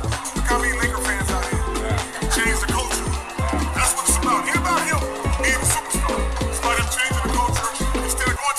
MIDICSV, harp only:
0, 0, Header, 1, 2, 480
1, 0, Start_track
1, 0, Tempo, 465116
1, 1573, Time_signature, 4, 2, 24, 8
1, 8630, End_track
2, 0, Start_track
2, 0, Title_t, "Harp"
2, 0, Program_c, 0, 46
2, 1572, Note_on_c, 0, 69, 91
2, 2288, Note_off_c, 0, 69, 0
2, 2292, Note_on_c, 0, 69, 82
2, 2529, Note_off_c, 0, 69, 0
2, 2533, Note_on_c, 0, 69, 84
2, 3492, Note_on_c, 0, 72, 92
2, 4209, Note_off_c, 0, 72, 0
2, 4213, Note_on_c, 0, 72, 82
2, 4450, Note_off_c, 0, 72, 0
2, 4454, Note_on_c, 0, 72, 81
2, 4800, Note_off_c, 0, 69, 0
2, 5414, Note_on_c, 0, 73, 93
2, 5476, Note_off_c, 0, 72, 0
2, 6128, Note_off_c, 0, 73, 0
2, 6133, Note_on_c, 0, 73, 81
2, 6368, Note_off_c, 0, 73, 0
2, 6372, Note_on_c, 0, 73, 83
2, 7331, Note_on_c, 0, 72, 93
2, 7393, Note_off_c, 0, 73, 0
2, 8047, Note_off_c, 0, 72, 0
2, 8051, Note_on_c, 0, 72, 81
2, 8292, Note_on_c, 0, 69, 82
2, 8630, Note_off_c, 0, 69, 0
2, 8630, Note_off_c, 0, 72, 0
2, 8630, End_track
0, 0, End_of_file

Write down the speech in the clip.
Look how many Laker fans out here. Change the culture. That's what it's about. It ain't about him being a superstar. It's about him changing the culture. Instead of going